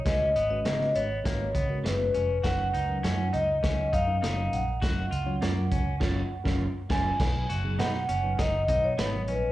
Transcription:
<<
  \new Staff \with { instrumentName = "Vibraphone" } { \time 4/4 \key fis \major \tempo 4 = 101 dis''8. dis''8. cis''4. b'4 | fis''4. dis''4 eis''4 fis''8~ | fis''2. r8 gis''8~ | gis''8 r8 fis''4 dis''8. cis''8. b'8 | }
  \new Staff \with { instrumentName = "Clean electric guitar" } { \time 4/4 \key fis \major r4 <b fis' gis' cis''>8 r4. <b fis' gis' cis''>8 r8 | r4 <ais dis' fis' cis''>8 r4. <ais dis' fis' cis''>8 r8 | r4 <cis' eis' ais' cis''>8 r8 <cis' eis' ais' cis''>8 r16 <cis' eis' ais' cis''>8 r16 <cis' eis' ais' cis''>8 | r4 <b dis' fis' b'>8 r4. <b dis' fis' b'>8 r8 | }
  \new Staff \with { instrumentName = "Tine electric piano" } { \time 4/4 \key fis \major <gis cis' fis' b'>8 r16 <gis cis' fis' b'>16 r16 <gis cis' fis' b'>8 r16 <gis cis' fis' b'>8 r16 <gis cis' fis' ais'>16 r16 <gis cis' fis' b'>8 r16 | <fis cis' dis' ais'>8 r16 <fis cis' dis' ais'>16 r16 <fis cis' dis' eis'>8 r16 <fis cis' dis' ais'>8 r16 <fis cis' dis' ais'>16 r16 <fis cis' dis' ais'>8 r16 | <fis cis' eis' ais'>8 r16 <fis cis' eis' cis''>16 r16 <fis cis' eis' ais'>8 r16 <fis cis' eis' cis''>8 r16 <fis cis' eis' ais'>8 r16 <fis cis' eis' ais'>8 | <fis b dis' b'>8 r16 <fis b dis' gis'>8 r8 <fis b dis' b'>8 r16 <fis b dis' b'>8 r16 <fis b dis' ais'>8 r16 | }
  \new Staff \with { instrumentName = "Clean electric guitar" } { \time 4/4 \key fis \major cis'8 b8 ais8 b8 ais8 b8 r8 cis'8 | fis'8 dis'8 cis'8 dis'8 cis'8 dis'8 dis'4 | fis'8 eis'8 ais8 cis'8 r2 | r8 fis'8 dis'8 cis'8 dis'8 dis'8 b8 cis'8 | }
  \new Staff \with { instrumentName = "Fingered electric bass" } { \clef bass \time 4/4 \key fis \major cis,8 gis,,8 cis8 gis,,8 gis,,8 cis8 fis,,8 eis,,8 | fis,,8 cis,8 fis,8 cis,8 cis,8 fis,8 fis,,8 ais,,8 | fis,,8 cis,8 fis,8 cis,8 fis,,8 r16 fis,,8 r16 fis,,8 | b,,8 fis,,8 b,8 fis,,8 fis,,8 b,8 gis,,8 ais,,8 | }
  \new DrumStaff \with { instrumentName = "Drums" } \drummode { \time 4/4 <hh bd sn>8 hh8 <hh sn>16 sn16 hh8 <hh bd sn>8 <hh bd>8 <hh sn>8 hh8 | <hh bd sn>8 hh8 <hh sn>8 hh8 <hh bd sn>8 <hh bd>8 <hh sn>8 hh8 | <hh bd sn>8 hh8 <hh sn>8 <hh bd>8 <cymc bd sn>8. <bd sn>16 r8 <cymc bd sn>8 | <cymc bd sn>8 hh8 <hh sn>16 sn16 hh8 <hh bd sn>8 <hh bd>8 <hh sn>8 hh8 | }
>>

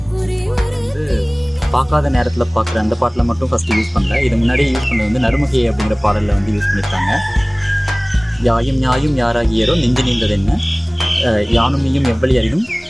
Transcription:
<<
  \new Staff \with { instrumentName = "Fingered electric bass" } { \clef bass \time 4/4 \key c \lydian \tempo 4 = 115 a,,8. g,,4~ g,,16 d,4 d,8 d,8 | e,2 e,4. c,8 | c,2 c,4. fis,,8 | g,,2 g,,4. a,,8 |
a,,2 a,,4. fis,,8 | e,2 e,4. c,8 | }
  \new DrumStaff \with { instrumentName = "Drums" } \drummode { \time 4/4 r8 tamb8 <hc bd>8 tamb8 bd8 tamb8 <hc bd>8 tamb8 | <cymc bd>8 tamb8 hc8 tamb8 bd8 tamb8 hc8 <bd tamb>8 | r8 tamb8 hc8 tamb8 bd8 tamb8 hc8 tamb8 | bd8 tamb8 hc8 tamb8 bd8 tamb8 hc8 <bd tamb>8 |
r8 tamb8 hc8 tamb8 bd8 tamb8 hc8 tamb8 | bd8 tamb8 hc8 tamb8 bd8 tamb8 hc8 <bd tamb>8 | }
>>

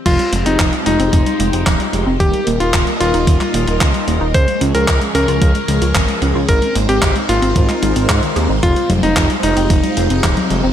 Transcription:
<<
  \new Staff \with { instrumentName = "Electric grand piano" } { \time 4/4 \key f \minor \tempo 4 = 112 f'8 r16 ees'8 r16 ees'2~ ees'16 r16 | g'8 r16 f'8 r16 f'2~ f'16 r16 | c''8 r16 bes'8 r16 bes'2~ bes'16 r16 | bes'8 r16 g'8 r16 f'2~ f'16 r16 |
f'8 r16 ees'8 r16 ees'2~ ees'16 r16 | }
  \new Staff \with { instrumentName = "String machine" } { \time 4/4 \key f \minor << { <aes c' c''>1 | <g bes ees''>1 | <f aes des''>1 | <aes c' c''>1~ |
<aes c' c''>1 | } \\ { <f' g'>1 | <ees' bes'>1 | <des' aes'>1 | <ees' bes'>1 |
<f' g'>1 | } >> }
  \new Staff \with { instrumentName = "Synth arpeggio sound" } { \clef bass \time 4/4 \key f \minor f16 g16 aes16 c'16 f16 g16 aes16 c'16 f16 g16 aes16 c'16 f16 g16 aes16 c'16 | ees16 g16 bes16 ees'16 ees16 g16 bes16 ees'16 ees16 g16 bes16 ees'16 ees16 g16 bes16 ees'16 | f16 aes16 des'16 f'16 f16 aes16 des'16 f'16 f16 aes16 des'16 f'16 f16 aes16 des'16 f'16 | ees16 aes16 bes16 c'16 ees16 aes16 bes16 c'16 ees16 aes16 aes16 c'16 ees'16 ees16 aes'16 aes16 |
f16 g16 aes16 c'16 f16 g16 aes16 c'16 f16 g16 aes16 c'16 f16 g16 aes16 c'16 | }
  \new Staff \with { instrumentName = "Analog synth bass" } { \clef bass \time 4/4 \key f \minor f,,16 r16 f,,16 f,,16 f,,16 r16 f,,16 f,,16 f,,16 r16 f,,16 f,,16 ees,,16 r16 f,,16 f,,16 | ees,,16 r16 ees,,16 ees,,16 ees,,16 r16 ees,,16 ees,,16 ees,,16 r16 ees,,16 ees,,16 des,16 r16 ees,,16 ees,,16 | des,16 r16 des,16 des,16 des,16 r16 des,16 des,16 des,16 r16 des,16 des,16 aes,,16 r16 des,16 des,16 | aes,,16 r16 aes,,16 aes,,16 aes,,16 r16 aes,,16 aes,,16 aes,,16 r16 aes,,16 aes,,16 aes,16 r16 ees,16 aes,,16 |
f,,16 r16 f,,16 f,,16 f,,16 r16 f,,16 f,,16 f,,16 r16 f,,16 f,,16 ees,,16 r16 f,,16 f,,16 | }
  \new DrumStaff \with { instrumentName = "Drums" } \drummode { \time 4/4 <cymc hh bd>16 hh16 hh16 hh16 <hc hh bd>16 hh16 hh16 hh16 <hh bd>16 hh16 hh16 hh16 <hc hh bd>16 hh16 hh8 | <hh bd>16 hh16 hh16 hh16 <hc hh bd>16 hh16 hh16 hh16 <hh bd>16 <hc hh>16 hh16 hh16 <hc hh bd>16 hh16 hh8 | <hh bd>16 hh16 hh16 hh16 <hc hh bd>16 hh16 hh16 hh16 <hh bd>16 hh16 hh16 hh16 <hc hh bd>16 hh16 hh8 | <hh bd>16 hh16 hh16 hh16 <hc hh bd>16 hh16 hh16 hh16 <hh bd>16 <hc hh>16 hh16 hh16 <hc hh bd>16 hh16 hh8 |
<hh bd>16 hh16 <cgho hh>16 hh16 <hc hh bd>16 hh16 hh16 hh16 <hh bd>16 hh16 hh16 hh16 <hc hh bd>16 <cgho hh>16 hh8 | }
>>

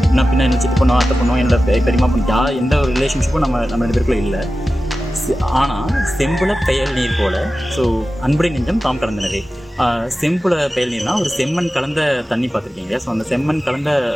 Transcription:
<<
  \new Staff \with { instrumentName = "Ambient pad" } { \time 4/4 \key g \minor \tempo 4 = 123 << { a'1 | g'1~ | g'1~ | g'1~ |
g'1 | bes'1~ | bes'1 | } \\ { <d bes c'>1 | <ees d' f'>1~ | <ees d' f'>1 | <d bes f'>1~ |
<d bes f'>1 | <ees c' f'>1~ | <ees c' f'>1 | } >> }
  \new Staff \with { instrumentName = "808-style bass" } { \clef bass \time 4/4 \key g \minor bes,,4. bes,,4. bes,,4 | ees,,4 r8 ees,,4 ees,,4. | ees,,4. ees,,4. ees,,4 | g,,4. g,,4 d,4. |
g,,4. g,,4. g,,4 | f,,4 r8 f,,4 f,,4. | f,,4. f,,4. f,,4 | }
  \new DrumStaff \with { instrumentName = "Drums" } \drummode { \time 4/4 <hh bd>4 hh8 <hh bd>16 hh16 <hc hh>4 <hh bd>8 hh8 | <hh bd>4 hh8 <hh bd>16 hh16 <hc hh>8 bd8 hh8 hh8 | <hh bd>4 hh8 <hh bd>8 <hc hh>4 \tuplet 3/2 { <hh bd>16 hh16 hh16 hh16 r16 r16 } | <hh bd>4 hh8 <hh bd>16 hh16 <hc hh>8 bd8 hh8 hh8 |
<hh bd>4 hh8 <hh bd>16 hh16 <hc hh>4 <hh bd>8 hh8 | <hh bd>4 hh8 <hh bd>16 hh16 <hc hh>8 bd8 hh8 hh8 | <hh bd>4 hh8 <hh bd>8 <hc hh>4 \tuplet 3/2 { <hh bd>16 hh16 hh16 hh16 r16 r16 } | }
>>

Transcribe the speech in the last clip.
நான் பின்ன என்ன சித்து பண்ணுவோம் அத்தை பண்ணுவோம் என்னோட பெரியமா பெரியம்மா பண்ணி யா எந்த ஒரு ரிலேஷன்ஷிப்பும் நம்ம நம்ம ரெண்டு பேருக்குள்ள இல்லை. ஆனால் செம்புல பெயல் நீர் போல ஸோ அன்புடை நெஞ்சம் தாம் கலந்தனது செம்புல பெயல் நீர்னா ஒரு செம்மண் கலந்த தண்ணி பார்த்துருக்கீங்க. ஸோ அந்த செம்மண் கலந்த